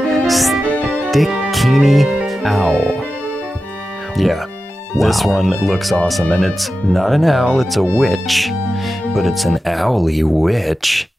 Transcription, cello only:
0, 0, Header, 1, 2, 480
1, 0, Start_track
1, 0, Key_signature, -2, "minor"
1, 0, Tempo, 393443
1, 52, Time_signature, 6, 3, 24, 8
1, 2932, Tempo, 411523
1, 6772, Tempo, 392670
1, 11506, End_track
2, 0, Start_track
2, 0, Title_t, "Cello"
2, 0, Program_c, 0, 42
2, 53, Note_on_c, 0, 63, 111
2, 284, Note_off_c, 0, 63, 0
2, 291, Note_on_c, 0, 65, 103
2, 526, Note_off_c, 0, 65, 0
2, 540, Note_on_c, 0, 67, 105
2, 765, Note_off_c, 0, 67, 0
2, 773, Note_on_c, 0, 69, 98
2, 867, Note_off_c, 0, 69, 0
2, 1014, Note_on_c, 0, 67, 90
2, 1108, Note_off_c, 0, 67, 0
2, 1250, Note_on_c, 0, 66, 83
2, 1483, Note_off_c, 0, 66, 0
2, 1492, Note_on_c, 0, 67, 104
2, 2212, Note_on_c, 0, 72, 94
2, 2230, Note_off_c, 0, 67, 0
2, 2688, Note_on_c, 0, 70, 77
2, 2707, Note_off_c, 0, 72, 0
2, 2926, Note_on_c, 0, 69, 83
2, 2944, Note_off_c, 0, 70, 0
2, 3649, Note_on_c, 0, 72, 70
2, 3666, Note_off_c, 0, 69, 0
2, 3878, Note_off_c, 0, 72, 0
2, 3885, Note_on_c, 0, 69, 60
2, 4114, Note_off_c, 0, 69, 0
2, 4121, Note_on_c, 0, 66, 50
2, 4214, Note_off_c, 0, 66, 0
2, 4371, Note_on_c, 0, 67, 54
2, 5097, Note_off_c, 0, 67, 0
2, 5832, Note_on_c, 0, 43, 52
2, 6454, Note_off_c, 0, 43, 0
2, 6532, Note_on_c, 0, 43, 52
2, 7165, Note_off_c, 0, 43, 0
2, 7251, Note_on_c, 0, 43, 51
2, 7891, Note_off_c, 0, 43, 0
2, 7979, Note_on_c, 0, 43, 44
2, 8616, Note_off_c, 0, 43, 0
2, 8692, Note_on_c, 0, 42, 57
2, 9327, Note_off_c, 0, 42, 0
2, 9410, Note_on_c, 0, 42, 52
2, 10046, Note_off_c, 0, 42, 0
2, 10125, Note_on_c, 0, 43, 67
2, 10763, Note_off_c, 0, 43, 0
2, 10846, Note_on_c, 0, 43, 55
2, 11484, Note_off_c, 0, 43, 0
2, 11506, End_track
0, 0, End_of_file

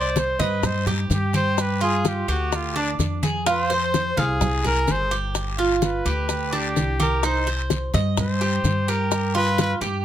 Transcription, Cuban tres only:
0, 0, Header, 1, 2, 480
1, 0, Start_track
1, 0, Key_signature, -3, "minor"
1, 0, Tempo, 470958
1, 1610, Time_signature, 4, 2, 24, 8
1, 10233, End_track
2, 0, Start_track
2, 0, Title_t, "Cuban tres"
2, 0, Program_c, 0, 25
2, 0, Note_on_c, 0, 72, 78
2, 391, Note_off_c, 0, 72, 0
2, 403, Note_on_c, 0, 75, 74
2, 872, Note_off_c, 0, 75, 0
2, 886, Note_on_c, 0, 67, 67
2, 1354, Note_off_c, 0, 67, 0
2, 1366, Note_on_c, 0, 67, 70
2, 1834, Note_off_c, 0, 67, 0
2, 1845, Note_on_c, 0, 65, 74
2, 2314, Note_off_c, 0, 65, 0
2, 2329, Note_on_c, 0, 67, 74
2, 2796, Note_off_c, 0, 67, 0
2, 2811, Note_on_c, 0, 62, 80
2, 3278, Note_off_c, 0, 62, 0
2, 3292, Note_on_c, 0, 68, 74
2, 3526, Note_off_c, 0, 68, 0
2, 3531, Note_on_c, 0, 65, 92
2, 3765, Note_off_c, 0, 65, 0
2, 3771, Note_on_c, 0, 72, 76
2, 4238, Note_off_c, 0, 72, 0
2, 4253, Note_on_c, 0, 77, 71
2, 4719, Note_off_c, 0, 77, 0
2, 4734, Note_on_c, 0, 68, 71
2, 5200, Note_off_c, 0, 68, 0
2, 5211, Note_on_c, 0, 67, 76
2, 5678, Note_off_c, 0, 67, 0
2, 5694, Note_on_c, 0, 65, 75
2, 6160, Note_off_c, 0, 65, 0
2, 6173, Note_on_c, 0, 67, 70
2, 6639, Note_off_c, 0, 67, 0
2, 6651, Note_on_c, 0, 62, 78
2, 7118, Note_off_c, 0, 62, 0
2, 7131, Note_on_c, 0, 67, 76
2, 7365, Note_off_c, 0, 67, 0
2, 7373, Note_on_c, 0, 63, 84
2, 7606, Note_off_c, 0, 63, 0
2, 7613, Note_on_c, 0, 72, 73
2, 8078, Note_off_c, 0, 72, 0
2, 8095, Note_on_c, 0, 75, 71
2, 8558, Note_off_c, 0, 75, 0
2, 8572, Note_on_c, 0, 67, 69
2, 9036, Note_off_c, 0, 67, 0
2, 9053, Note_on_c, 0, 67, 76
2, 9516, Note_off_c, 0, 67, 0
2, 9526, Note_on_c, 0, 65, 75
2, 9991, Note_off_c, 0, 65, 0
2, 10003, Note_on_c, 0, 67, 75
2, 10233, Note_off_c, 0, 67, 0
2, 10233, End_track
0, 0, End_of_file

